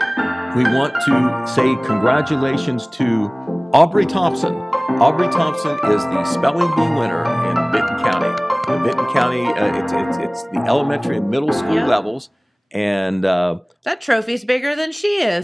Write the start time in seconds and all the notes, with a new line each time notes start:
0.01 G5 G6
0.17 F2 A3 A5 F6 A6
0.65 F3 A3 F4 G5 G6
0.95 F5 F6
1.10 A#2 F3 A#3 D4 F4 D5 A#5 D6
1.58 C3 E3 A#3 C#4 E4 C5 C6
1.89 E5 E6
2.05 F2 A3 F5 C6 F6
2.53 F3 A3 C4
2.99 C2
3.47 F3 A3 C4
3.94 F1 F2
4.25 G4 G5
4.42 F3 A3 C4 A4 A5
4.73 C5 A5 C6
4.88 C2 C3
5.19 D5 D6
5.34 F3 A3 C4 C5 C6
5.65 D5 D6
5.83 F1 F2 E5 E6
6.14 D5 A#5 D6
6.30 F3 A#3
6.61 C5 C6
6.73 C6
6.77 A#1 A#2 A#4 F5 A#5
7.25 E1 E2 D5 D6
7.56 E5 E6
7.72 F1 F2 F5 F6
8.04 C5 C6
8.20 F3 A3 C4 D5 D6
8.50 C5 C6
8.67 C2 C3 D5 D6
8.98 C5 C6
9.15 F3 A3 C4 C5 C6
9.45 A#4 F5 A#5
9.62 F1 F2
9.92 A#4 F5 A#5
10.09 F3 A#3 C#4
10.56 A#1 A#2
11.04 F3 A#3 C#4
11.48 F2 C3 A3 C4 F4 A4 F5